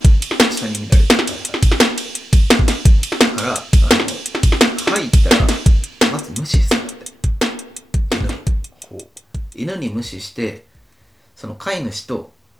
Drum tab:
RD |--x---x---x---x-|--x---x---x---x-|--x---x---x---x-|--x---x---x---x-|
HH |x-x-x-x-x-x-x-x-|x-x-x-x-x-x-x-x-|x-x-x-x-x-x-x-x-|x-x-x-x-x-x-x-x-|
SD |---oo-------oo--|-o-oo-------o-o-|---oo-------oo--|-o-oo--o----o-o-|
BD |o---------o-----|--o-------o--o--|o---------o-----|--o-------o--o--|

RD |----------------|----------------|----------------|----------------|
HH |x-x-x-x-x-x-x-x-|x-x-x-x-x-x-x-x-|x-x-x-x-x-x-x-x-|x-x-x-x-x-x-x-x-|
SD |----o-------o---|----o-------o-o-|----------------|----------------|
BD |o---------o-----|--o-------o--o--|o---------o-----|--o-------o--o--|